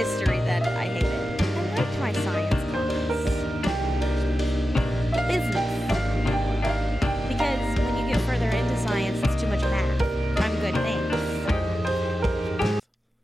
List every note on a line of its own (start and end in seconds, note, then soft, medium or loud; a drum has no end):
0.00 0.23 G#2 medium
0.00 2.47 C4 medium
0.00 0.18 D#4 soft
0.00 2.47 D#4 medium
0.00 0.18 G4 soft
0.00 0.18 A#4 soft
0.00 2.47 A#4 medium
0.00 0.26 C5 medium
0.00 0.18 D5 medium
0.26 1.35 A#2 medium
0.26 0.49 C3 medium
0.26 0.49 D#3 medium
0.26 0.50 A#3 medium
0.26 0.50 D4 medium
0.26 0.55 D#4 soft
0.26 0.55 G4 soft
0.26 0.55 A#4 soft
0.26 0.55 D5 medium
0.26 0.63 D#5 medium
0.26 kick loud
0.26 ride medium
0.61 0.65 E5 medium
0.61 ride medium
0.65 0.93 D#4 soft
0.65 0.93 G4 soft
0.65 0.93 A#4 soft
0.65 0.93 D5 medium
0.65 2.29 F5 medium
1.01 1.30 D#4 soft
1.01 1.30 G4 soft
1.01 1.30 A#4 soft
1.01 1.30 D5 medium
1.01 kick medium
1.01 snare soft
1.01 ride medium
1.39 2.48 G2 medium
1.39 1.63 D#3 soft
1.39 1.62 A#3 soft
1.39 1.62 D4 soft
1.39 1.68 D#4 medium
1.39 1.68 G4 soft
1.39 1.68 A#4 soft
1.39 1.68 D5 medium
1.39 snare loud
1.39 ride medium
1.76 2.00 C3 medium
1.76 2.00 D#3 medium
1.76 2.00 A#3 medium
1.76 2.05 D#4 medium
1.76 2.05 G4 medium
1.76 2.05 A#4 medium
1.76 2.05 D5 medium
1.76 ride medium
1.81 2.01 D4 medium
2.14 2.38 A#3 soft
2.14 2.38 D4 soft
2.14 2.42 D#4 soft
2.14 2.42 G4 soft
2.14 2.42 A#4 soft
2.14 2.42 D5 medium
2.14 ride medium
2.19 2.39 D#3 soft
2.34 2.70 D#5 medium
2.49 3.61 D#2 medium
2.49 2.74 C3 medium
2.49 2.74 D#3 medium
2.49 6.97 A#3 medium
2.49 2.75 A#3 medium
2.49 6.97 D4 medium
2.49 6.96 D#4 medium
2.49 2.80 D#4 medium
2.49 2.80 G4 medium
2.49 2.79 A#4 medium
2.49 2.80 D5 medium
2.49 kick loud
2.49 ride medium
2.53 2.75 D4 medium
2.74 3.08 C5 medium
2.88 3.17 D#4 soft
2.88 3.17 G4 soft
2.88 3.17 A#4 soft
2.88 3.17 D5 medium
2.88 ride medium
3.09 3.63 A#4 medium
3.25 3.54 D#4 medium
3.25 3.54 G4 soft
3.25 3.54 A#4 soft
3.25 3.54 D5 medium
3.25 kick medium
3.25 ride medium
3.63 4.73 C2 medium
3.63 3.88 D#3 soft
3.63 3.87 A#3 medium
3.63 3.86 D4 medium
3.63 3.92 D#4 medium
3.63 3.92 G4 soft
3.63 3.92 A#4 soft
3.63 3.92 D5 medium
3.63 snare loud
3.63 ride medium
3.67 4.38 G4 medium
4.01 4.29 D#4 medium
4.01 4.30 G4 soft
4.01 4.29 A#4 medium
4.01 4.29 D5 medium
4.01 ride medium
4.39 4.67 D#4 soft
4.39 4.67 G4 soft
4.39 4.67 A#4 soft
4.39 4.67 D5 medium
4.39 ride medium
4.75 5.86 A#1 medium
4.75 4.98 C3 medium
4.75 4.99 D#3 medium
4.75 4.99 A#3 medium
4.75 5.00 D4 medium
4.75 5.05 D#4 medium
4.75 5.05 G4 medium
4.75 5.05 A#4 medium
4.75 5.05 D5 medium
4.75 kick loud
4.75 ride medium
5.12 5.43 D#4 soft
5.12 5.42 G4 soft
5.12 5.43 A#4 soft
5.12 5.43 D5 soft
5.12 5.16 E5 medium
5.12 ride medium
5.18 5.52 F5 loud
5.52 5.81 D#4 soft
5.52 5.81 G4 soft
5.52 5.81 A#4 soft
5.52 5.81 D5 medium
5.52 5.90 G5 medium
5.52 snare soft
5.52 ride medium
5.88 6.98 G#1 medium
5.88 6.13 D#3 soft
5.88 6.13 A#3 soft
5.88 6.12 D4 medium
5.88 6.18 D#4 medium
5.88 6.18 G4 medium
5.88 6.18 A#4 soft
5.88 6.18 D5 medium
5.88 5.93 E5 medium
5.88 snare loud
5.88 ride medium
5.95 6.28 F5 medium
6.25 6.48 C3 medium
6.25 6.49 D#3 medium
6.25 6.50 A#3 medium
6.25 6.50 D4 medium
6.25 6.55 D#4 medium
6.25 6.55 G4 medium
6.25 6.55 A#4 soft
6.25 6.55 D5 medium
6.25 ride medium
6.32 6.66 G5 medium
6.62 6.88 D#3 soft
6.62 6.86 A#3 soft
6.62 6.86 D4 soft
6.62 6.92 D#4 soft
6.62 6.93 G4 soft
6.62 6.93 A#4 soft
6.62 6.93 D5 medium
6.62 6.67 E5 medium
6.62 ride medium
6.69 7.03 F5 medium
7.02 8.10 G1 medium
7.02 7.24 C3 medium
7.02 7.25 D#3 medium
7.02 7.25 A#3 medium
7.02 11.47 A#3 medium
7.02 11.47 C4 medium
7.02 7.25 D4 medium
7.02 7.30 D#4 medium
7.02 11.47 D#4 medium
7.02 7.30 G4 medium
7.02 7.29 A#4 medium
7.02 7.30 D5 medium
7.02 7.40 G5 medium
7.02 kick loud
7.02 ride medium
7.39 7.67 D#4 medium
7.39 7.67 G4 soft
7.39 7.67 A#4 soft
7.39 7.67 D5 medium
7.39 8.85 F5 medium
7.39 8.85 A#5 medium
7.39 ride medium
7.76 8.05 D#4 medium
7.76 8.05 G4 soft
7.76 8.05 A#4 soft
7.76 8.05 D5 medium
7.76 kick medium
7.76 ride medium
8.13 9.22 A#1 medium
8.13 8.37 D#3 soft
8.13 8.37 A#3 soft
8.13 8.36 D4 medium
8.13 8.42 D#4 soft
8.13 8.42 G4 soft
8.13 8.42 A#4 soft
8.13 8.42 D5 soft
8.13 ride medium
8.17 snare loud
8.51 8.79 D#4 medium
8.51 8.80 G4 medium
8.51 8.80 A#4 medium
8.51 8.80 D5 medium
8.51 ride medium
8.88 9.17 D#4 medium
8.88 9.17 G4 medium
8.88 9.17 A#4 soft
8.88 9.17 D5 medium
8.88 ride medium
9.23 10.34 C2 medium
9.23 9.47 C3 medium
9.23 9.48 D#3 medium
9.23 9.48 A#3 medium
9.23 9.48 D4 medium
9.23 9.54 G4 soft
9.23 9.27 D5 medium
9.23 kick loud
9.23 ride medium
9.27 9.54 D#4 soft
9.27 9.54 A#4 soft
9.27 9.54 D5 medium
9.27 9.63 D#5 medium
9.62 9.91 D#4 medium
9.62 9.91 G4 soft
9.62 9.91 A#4 soft
9.62 9.99 C5 medium
9.62 9.91 D5 medium
9.62 ride medium
9.99 10.29 D#4 medium
9.99 10.29 G4 soft
9.99 10.37 A#4 medium
9.99 10.29 A#4 soft
9.99 10.29 D5 medium
9.99 kick medium
9.99 ride medium
10.36 11.46 D#2 medium
10.36 10.61 A#3 soft
10.36 10.60 D4 soft
10.36 10.66 D#4 medium
10.36 10.66 G4 soft
10.36 10.66 A#4 soft
10.36 10.66 D5 medium
10.36 10.73 D#5 medium
10.36 snare loud
10.36 ride medium
10.40 10.62 D#3 soft
10.73 10.97 C3 medium
10.73 10.97 D#3 soft
10.73 10.98 A#3 medium
10.73 10.99 D4 medium
10.73 11.04 D#4 medium
10.73 11.04 G4 soft
10.73 11.04 A#4 soft
10.73 11.12 C5 medium
10.73 11.04 D5 medium
10.73 ride medium
11.10 11.35 D#3 soft
11.10 11.35 A#3 soft
11.10 11.34 D4 soft
11.10 11.40 D#4 soft
11.10 11.40 G4 soft
11.10 11.49 A#4 medium
11.10 11.41 A#4 soft
11.10 11.41 D5 medium
11.10 ride medium
11.15 snare soft
11.45 11.71 F3 medium
11.45 11.72 G#3 medium
11.45 11.72 D#4 medium
11.45 11.87 E4 soft
11.45 11.85 G#4 medium
11.45 11.87 A4 medium
11.45 11.50 D5 medium
11.49 12.58 F2 medium
11.49 11.78 D#4 soft
11.49 11.73 G4 medium
11.49 11.78 G4 medium
11.49 11.78 G#4 medium
11.49 11.78 C5 medium
11.49 11.87 D#5 medium
11.49 kick loud
11.49 ride medium
11.85 12.16 D#4 medium
11.85 12.80 D#4 medium
11.85 12.16 G4 soft
11.85 12.80 G#4 medium
11.85 12.16 G#4 soft
11.85 12.22 C5 medium
11.85 12.16 C5 medium
11.85 12.80 G5 medium
11.85 ride medium
12.22 12.52 D#4 medium
12.22 12.53 G4 medium
12.22 12.53 G#4 medium
12.22 12.60 A#4 medium
12.22 12.53 C5 medium
12.22 kick medium
12.22 ride medium
12.59 12.80 G#2 medium
12.59 12.80 G#3 soft
12.59 12.80 D#4 soft
12.59 12.80 G4 medium
12.59 12.80 G4 soft
12.59 12.80 G#4 medium
12.59 12.80 G#4 soft
12.59 12.80 C5 medium
12.59 ride medium
12.64 snare medium